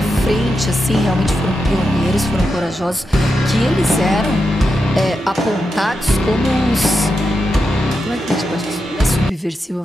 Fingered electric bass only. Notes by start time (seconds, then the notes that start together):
Already playing: G#1
0.17 C1
1.28 F1
1.65 C#1
3.13 C1
3.87 G#1
4.61 C1
6.09 C1
6.82 G#1
7.54 C1
9.00 C1